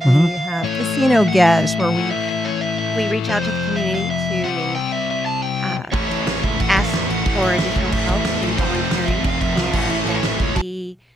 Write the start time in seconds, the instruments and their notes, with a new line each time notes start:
0.01 overdriven electric guitar F5
0.63 distorted electric guitar A2 E3 A3, overdriven electric guitar C#5
0.81 overdriven electric guitar C#5
1.14 overdriven electric guitar E5
1.28 overdriven electric guitar F#5
1.46 overdriven electric guitar E5
1.80 overdriven electric guitar F#5
1.95 distorted electric guitar A2 E3 A3
2.11 overdriven electric guitar E5
2.29 overdriven electric guitar E5
2.45 overdriven electric guitar C#5
2.61 overdriven electric guitar E5
2.79 overdriven electric guitar E5
3.28 distorted electric guitar F2 C3 F3, overdriven electric guitar C5
3.43 overdriven electric guitar C5
3.76 overdriven electric guitar E5
3.94 overdriven electric guitar F5
4.11 overdriven electric guitar E5
4.44 distorted electric guitar C3 G3 C4, overdriven electric guitar F#5
4.75 overdriven electric guitar G5
4.92 overdriven electric guitar E5
5.11 overdriven electric guitar E5
5.26 overdriven electric guitar A5
5.42 overdriven electric guitar G5
5.92 picked electric bass A1, distorted electric guitar A2 E3 A3 C#4 E4, overdriven electric guitar C#5, kick, crash
6.08 picked electric bass A1, overdriven electric guitar C#5, crash
6.27 picked electric bass A1, snare, crash
6.42 picked electric bass C#2, distorted electric guitar A2 E3 A3 C#4 E4, overdriven electric guitar E5, kick, crash
6.60 picked electric bass A1, overdriven electric guitar F#5, kick, crash
6.76 picked electric bass A1, overdriven electric guitar E5, kick, crash
6.93 picked electric bass E2, distorted electric guitar A2 E3 A3 C#4 E4, snare, crash
7.09 picked electric bass A1, overdriven electric guitar F#5, crash
7.24 picked electric bass A1, distorted electric guitar A2 E3 A3 C#4 E4, kick, crash
7.42 picked electric bass A1, overdriven electric guitar E5, crash
7.59 picked electric bass A1, overdriven electric guitar E5, snare, crash
7.74 picked electric bass C#2, distorted electric guitar A2 E3 A3 C#4 E4, overdriven electric guitar C#5, kick, crash
7.92 picked electric bass A1, overdriven electric guitar E5, kick, crash
8.09 picked electric bass A1, overdriven electric guitar E5, kick, crash
8.24 picked electric bass E2, distorted electric guitar A2 E3 A3 C#4 E4, snare, crash
8.41 picked electric bass A1, crash
8.57 picked electric bass F1, distorted electric guitar F2 C3 F3 A3 C4 F4, overdriven electric guitar C5, kick, crash
8.73 picked electric bass F1, overdriven electric guitar C5, crash
8.90 picked electric bass F1, snare, crash
9.05 picked electric bass A1, distorted electric guitar C4 F4, overdriven electric guitar E5, kick, crash
9.09 distorted electric guitar F3 A3
9.24 picked electric bass F1, overdriven electric guitar F5, kick, crash
9.41 picked electric bass F1, overdriven electric guitar E5, kick, crash
9.56 picked electric bass C2, distorted electric guitar F3 A3 C4 F4, snare, crash
9.72 picked electric bass A1, distorted electric guitar A2 E3 A3 C#4 E4, overdriven electric guitar F#5, kick, crash
9.89 picked electric bass A1, overdriven electric guitar E5, crash
10.05 picked electric bass A1, overdriven electric guitar C#5, crash
10.22 picked electric bass A1, distorted electric guitar A2 E3 A3 C#4 E4, overdriven electric guitar E5, snare, crash
10.40 picked electric bass C#2, overdriven electric guitar C#5, kick, crash
10.55 picked electric bass A1, overdriven electric guitar A5, kick, crash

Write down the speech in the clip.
We have casino gifts where we we reach out to the community to um, ask for additional help in volunteering, and that could be